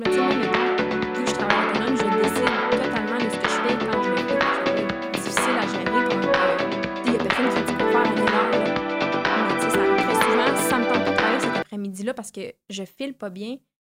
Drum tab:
CC |x---------------|----------------|----------------|----------------|
HH |xxxxxxxxxxxxxxxx|xxxxxxxxxxxxxxxx|xxxxxxxxxxxxxxxx|xxxxxxxxxxxxxxxx|
CP |----x-------x---|----x-------x---|----x-------x---|----x-------x---|
BD |o---o---o---o---|o---o---o---o---|o---o---o---o---|o---o---o---o---|

CC |----------------|----------------|
HH |xxxxxxxxxxxxxxxx|xxxxxxxxxxxxxxxx|
CP |----x-------x---|----x-------x---|
BD |o---o---o---o---|o---o---o---o---|